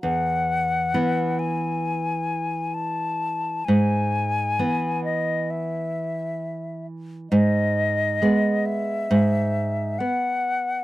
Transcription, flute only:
X:1
M:4/4
L:1/8
Q:1/4=66
K:E
V:1 name="Flute"
f3 g3 a2 | g3 d e3 z | d3 e3 f2 |]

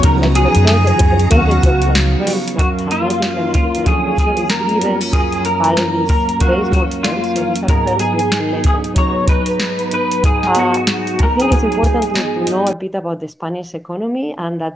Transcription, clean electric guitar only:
X:1
M:4/4
L:1/16
Q:"Swing 16ths" 1/4=94
K:F#
V:1 name="Clean electric guitar"
A2 G2 G4 F4 z4 | F2 E4 E2 G2 G2 A3 z | G2 A4 A2 F2 F2 E3 z | A2 G4 G2 c2 B4 B2 |
G2 F4 A G6- G z2 |]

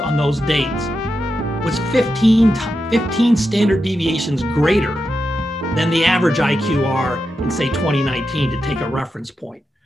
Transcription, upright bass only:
X:1
M:3/4
L:1/8
Q:"Swing" 1/4=180
K:Fmix
V:1 name="Upright bass" clef=bass
D,,2 B,,,2 F,,,2 | G,,,2 A,,,2 B,,,2 | C,,2 (3D,, C,, B,,, =E,,2 | F,,2 A,,2 G,,2 |
F,,2 E,,2 D,,2 | C,,2 F,,2 A,, z | B,,2 _A,,2 G,,2 | F,,2 E,,2 F,, z |
B,,,2 C,,2 D,,2 |]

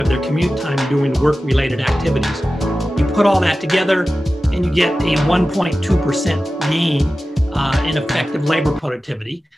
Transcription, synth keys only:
X:1
M:4/4
L:1/8
Q:1/4=82
K:Dlyd
V:1 name="Synth keys"
[B,EGAc]4- [B,EGAc] [B,EGAc]2 [B,EGAc] | [DEFAc]4- [DEFAc] [DEFAc] [DEFAc]2 | [DEFAc]4- [DEFAc] [DEFAc]2 [DEFAc] |]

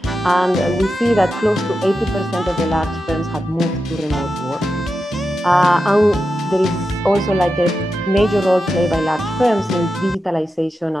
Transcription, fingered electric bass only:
X:1
M:4/4
L:1/16
Q:"Swing 16ths" 1/4=118
K:Am
V:1 name="Fingered electric bass" clef=bass
A,,,2 z2 G,,,2 z2 A,,,2 z A,,4 D,, | A,,3 z E,,4 A,,,4 z C,,2 z | D,,2 z2 C,,2 z2 D,,2 z D,4 G,, | D,3 z A,,,4 D,,4 z A,,,2 z |
A,,,2 z2 G,,,2 z2 A,,,2 z A,,4 D,, |]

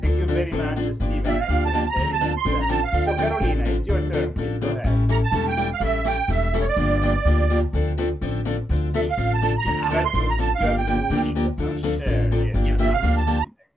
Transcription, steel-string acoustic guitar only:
X:1
M:4/4
L:1/8
Q:"Swing" 1/4=250
K:Dm
V:1 name="Steel-string acoustic guitar"
[D,F,CDA] z [D,F,CDA] z [D,F,CDA] z [D,F,CDA] z | [D,F,B,DG] z [D,F,B,DG] z [D,F,B,DG] z [D,F,B,DG] z | [D,F,CDA] z [D,F,CDA] z [D,F,CDA] z [D,F,CDA] z | [D,F,CDA] z [D,F,CDA] z [D,F,CDA] z [D,F,CDA] z |
[D,F,CDA] z [D,F,CDA] z [D,F,CDA] z [D,F,CDA] z | [E,G,^CEA] z [E,G,CEA] z [E,G,CEA] z [E,G,CEA] z | [E,G,^CEA] z [E,G,CEA] z [E,G,CEA] z [E,G,CEA] z | [D,F,B,DG] z [D,F,B,DG] z [D,F,B,DG] z [D,F,B,DG] z |
[D,F,CDA] z [D,F,CDA] z [D,F,CDA] z [D,F,CDA] z | [D,F,CDA] z [D,F,CDA] z [D,F,CDA] z [D,F,CDA] z | [D,F,CDA] z [D,F,CDA] z [D,F,CDA] z [D,F,CDA] z | [D,F,B,DG] z [D,F,B,DG] z [D,F,B,DG] z [D,F,B,DG] z |
[D,F,CDA] z [D,F,CDA] z [D,F,CDA] z [D,F,CDA] z | [D,F,B,DG] z [D,F,B,DG] z [D,F,B,DG] z [D,F,B,DG] z |]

